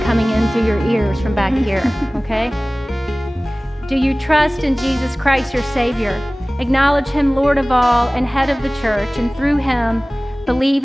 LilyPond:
<<
  \new Staff \with { instrumentName = "Analog synth pad" } { \time 4/4 \key des \major \tempo 4 = 158 <c' aes'' des'''>1 | r1 | r1 | r1 |
r1 | r1 | r1 | }
  \new Staff \with { instrumentName = "Violin section" } { \time 4/4 \key des \major f''2. r4 | r1 | r1 | r1 |
r1 | r1 | r1 | }
  \new Staff \with { instrumentName = "Clean electric guitar" } { \time 4/4 \key des \major aes'8 f'8 aes'4 aes'8 bes'4 c''8 | aes'8 f'8 aes'4 f'8 aes'4 bes'8 | aes'8 f'8 aes'4 f'8 aes'4 f'8 | bes'8 ges'8 bes'4 f'8 aes'4 bes'8 |
aes'8 ges'8 bes'4 ges'8 bes'4 gis'8 | gis'8 e'8 gis'4 e'8 gis'4 bes'8 | gis'8 e'8 gis'4 e'8 gis'4 e'8 | }
  \new Staff \with { instrumentName = "Trumpet" } { \time 4/4 \key des \major f'2. r4 | r8 f'4 r8 ees'8 des'4 f'8~ | f'8 r2. r8 | r8 f'4 r8 ees'8 des'4 f'8~ |
f'8 r2. r8 | r8 e'4 r8 ees'8 des'4 e'8~ | e'8 r2. r8 | }
  \new Staff \with { instrumentName = "Steel-string acoustic guitar" } { \clef bass \time 4/4 \key des \major <des f aes c'>4 <des f aes c'>4 <des f aes c'>4 <des f aes c'>8 <f aes c'>8 | r1 | r1 | r1 |
r1 | r1 | r1 | }
  \new Staff \with { instrumentName = "FM bass" } { \clef bass \time 4/4 \key des \major des,8 r16 des,8 r16 des,8. r16 des,8 c,8 bes,,8 | des,8. f,16 aes,,8 f,,4 bes,,4 c,8 | des,8. f,16 aes,,8 f,,4 bes,,4 f,,8 | ges,,8. bes,,16 des,8 aes,,4 ges,,4 f,,8 |
ges,,8. bes,,16 des,8 aes,,4 ges,,4 e,,8~ | e,,8. gis,,16 b,,8 gis,,4 e,,4 ges,,8 | e,,8. gis,,16 b,,8 gis,,4 e,,4 bes,,8 | }
>>